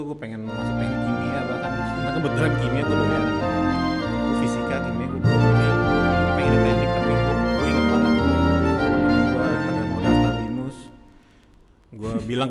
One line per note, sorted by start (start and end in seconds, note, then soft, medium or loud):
0.46 0.96 A#1 soft
0.46 0.96 A#2 soft
0.46 2.77 F3 soft
0.46 1.61 A#3 soft
0.46 0.62 A#3 soft
0.46 1.61 D4 soft
0.46 2.77 F4 soft
0.46 1.67 D5 soft
0.46 2.19 F5 soft
0.46 0.74 A#5 soft
0.46 2.77 F6 soft
0.63 0.77 D4 soft
0.77 0.92 F4 soft
0.77 0.92 G5 soft
0.92 1.07 D4 soft
0.92 1.07 A5 soft
1.05 1.55 F1 soft
1.05 1.55 F2 soft
1.05 1.22 A#3 soft
1.05 1.61 D5 soft
1.05 1.35 G5 soft
1.24 1.37 D4 soft
1.35 1.52 F4 soft
1.35 1.50 F5 soft
1.50 1.66 D4 soft
1.50 1.65 G5 soft
1.64 2.13 A1 soft
1.64 2.14 A2 soft
1.64 1.80 A3 soft
1.64 2.23 C4 soft
1.64 2.19 C4 soft
1.64 2.81 F4 soft
1.64 2.25 C5 soft
1.64 1.93 A5 medium
1.81 1.95 C4 soft
1.93 2.10 F4 soft
1.93 2.22 F5 medium
2.10 2.24 C4 soft
2.23 2.72 A#1 soft
2.23 2.72 A#2 soft
2.23 3.40 A#3 soft
2.23 2.37 A#3 soft
2.23 2.78 A#3 medium
2.23 2.52 A#4 soft
2.23 2.80 A#4 soft
2.23 2.80 D5 medium
2.23 2.82 D5 soft
2.38 2.53 D4 soft
2.53 2.67 F4 soft
2.53 2.81 A4 soft
2.68 2.82 A#4 soft
2.80 3.31 G1 medium
2.80 3.31 G2 medium
2.80 3.42 G3 medium
2.80 3.37 A#3 soft
2.80 2.96 A#3 medium
2.80 3.98 D#4 medium
2.80 3.37 D#4 soft
2.80 3.36 A#4 soft
2.80 3.43 A#4 medium
2.80 3.40 D#5 soft
2.80 3.10 A#5 medium
2.80 3.36 D#6 medium
2.97 3.11 D#4 soft
3.11 3.26 G4 soft
3.11 3.26 G5 medium
3.26 3.41 A#4 soft
3.26 3.41 A#5 medium
3.40 3.90 F1 medium
3.40 3.91 F2 medium
3.40 4.01 F3 medium
3.40 3.55 A3 soft
3.40 4.00 C4 soft
3.40 4.01 C4 soft
3.40 4.00 D#4 soft
3.40 4.03 C5 medium
3.40 5.03 F5 soft
3.40 3.70 A5 medium
3.40 4.02 D#6 medium
3.57 3.71 C4 soft
3.70 3.86 D#4 soft
3.70 4.01 C6 medium
3.87 4.02 F4 soft
4.00 4.52 A#1 soft
4.00 4.52 A#2 soft
4.00 4.91 F3 soft
4.00 5.02 A#3 soft
4.00 4.91 A#3 soft
4.00 4.16 A#3 soft
4.00 5.02 D4 soft
4.00 4.93 D4 soft
4.00 4.93 A#4 soft
4.00 4.93 D5 soft
4.00 4.93 A#5 medium
4.00 4.55 D6 soft
4.19 4.33 D4 soft
4.34 4.48 F4 soft
4.48 4.63 D4 soft
4.62 5.13 F1 soft
4.62 5.13 F2 medium
4.62 4.78 A#3 soft
4.62 4.91 F6 soft
4.79 4.93 D4 soft
4.93 5.09 F4 soft
4.93 5.08 D6 soft
5.08 5.24 D4 soft
5.08 5.14 D#6 soft
5.22 5.73 A#1 medium
5.22 5.73 A#2 medium
5.22 6.08 A#2 medium
5.22 5.38 D3 medium
5.22 7.54 F3 medium
5.22 7.55 F3 medium
5.22 6.38 D4 medium
5.22 7.60 F4 medium
5.22 6.43 D5 medium
5.22 5.37 A#5 loud
5.22 6.74 F6 medium
5.26 5.39 A#4 medium
5.39 5.54 F3 medium
5.39 5.54 A4 medium
5.39 5.53 A5 medium
5.53 5.68 D3 medium
5.53 5.68 G4 medium
5.53 5.67 G5 medium
5.69 5.83 F3 medium
5.69 5.75 A4 medium
5.69 5.83 A5 medium
5.82 6.32 F1 medium
5.82 6.32 F2 medium
5.82 5.98 D3 medium
5.82 6.12 G4 medium
5.82 6.11 G5 medium
5.98 6.12 F3 medium
6.12 6.27 D3 medium
6.12 6.27 F4 medium
6.12 6.27 F5 medium
6.27 6.42 F3 soft
6.27 6.42 G4 medium
6.27 6.41 G5 medium
6.41 6.90 A1 medium
6.41 6.90 A2 medium
6.41 6.56 C3 medium
6.41 7.01 C4 medium
6.41 6.70 A4 medium
6.41 7.02 C5 medium
6.41 6.71 A5 medium
6.57 6.71 F3 medium
6.71 6.86 C3 medium
6.71 6.80 F4 medium
6.71 7.00 F5 medium
6.87 7.01 F3 soft
7.00 7.49 A#1 medium
7.00 7.49 A#2 medium
7.00 7.14 D3 medium
7.00 8.17 A#3 medium
7.00 8.18 A#3 medium
7.00 7.15 D4 medium
7.00 9.37 A#4 medium
7.00 7.15 D5 medium
7.00 7.58 D6 medium
7.15 7.29 F3 medium
7.15 7.29 F4 medium
7.15 7.30 F5 medium
7.30 7.44 D3 soft
7.30 7.44 A4 medium
7.30 7.44 A5 medium
7.45 7.59 F3 soft
7.45 7.58 C5 medium
7.45 7.59 C6 medium
7.58 8.07 D#2 medium
7.58 7.72 D3 medium
7.58 8.79 G3 medium
7.58 8.75 G3 medium
7.58 8.20 D#4 medium
7.58 7.64 D5 medium
7.58 7.73 D6 medium
7.58 8.16 D#6 medium
7.73 7.88 D#3 medium
7.73 7.79 C5 medium
7.73 7.88 C6 medium
7.88 8.02 G3 medium
7.88 8.02 A#4 medium
7.88 8.03 A#5 medium
8.02 8.17 D#3 soft
8.02 8.08 C5 medium
8.02 8.17 C6 medium
8.16 8.67 E1 medium
8.16 8.67 E2 medium
8.16 8.31 C#3 medium
8.16 8.77 C#4 medium
8.16 8.78 C#4 medium
8.16 8.60 A#4 medium
8.16 8.62 A#5 medium
8.16 8.80 E6 medium
8.31 8.46 E3 medium
8.46 8.61 G3 medium
8.61 8.77 E3 medium
8.61 8.68 A4 medium
8.61 8.77 A5 medium
8.76 9.29 F1 medium
8.76 9.28 F2 medium
8.76 8.91 D3 medium
8.76 9.71 F3 medium
8.76 9.39 A#3 medium
8.76 9.37 D4 medium
8.76 9.38 D4 medium
8.76 9.41 D4 medium
8.76 9.07 G4 medium
8.76 8.86 G5 medium
8.76 9.72 F6 medium
8.93 9.08 F3 medium
9.08 9.23 A#3 medium
9.08 9.23 F4 medium
9.08 9.23 F5 medium
9.23 9.39 F3 soft
9.23 9.38 G4 medium
9.23 9.32 G5 medium
9.38 9.93 F1 medium
9.38 9.92 F2 medium
9.38 9.53 D#3 soft
9.38 9.72 C4 medium
9.38 9.80 D#4 medium
9.38 9.71 D#4 soft
9.38 9.71 D#4 medium
9.38 10.01 A4 medium
9.38 9.70 C5 medium
9.38 10.02 A5 medium
9.55 9.71 F3 soft
9.70 9.87 A3 soft
9.87 10.03 C4 soft
10.02 10.38 A#1 medium
10.02 10.32 A#2 soft
10.02 10.37 A#2 medium
10.02 10.30 F3 medium
10.02 10.37 D4 soft
10.02 10.29 D4 medium
10.02 10.30 D4 soft
10.02 10.38 F4 soft
10.02 10.30 F4 soft
10.02 10.29 A#4 medium
10.02 10.38 A#4 medium
10.02 10.38 A#5 medium
10.02 10.37 F6 soft